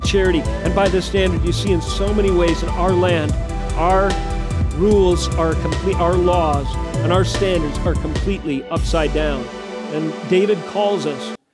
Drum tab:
CC |----------------|----------------|----------------|----------------|
RD |x---------------|x---------------|x---------------|x---------------|
HH |x-x-x-x-x-x-x-x-|x-x-x-x-x-x-x-x-|x-x-x-x-x-x-x-x-|x-x-x-x-x-x-x-x-|
SD |--------o-------|--------o-------|--------o-------|--------o-------|
BD |o------------o--|o---------------|o------------o--|o---------------|

CC |----------------|------x---------|----------------|
RD |x---------------|----------------|----------------|
HH |x-x-x-x-x-x-x-x-|----------------|----------------|
SD |--------o-------|o---------------|----------------|
BD |o-----o------oo-|o-----o---------|----------------|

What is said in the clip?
charity. And by this standard, you see in so many ways in our land, our rules are complete, our laws and our standards are completely upside down. And David calls us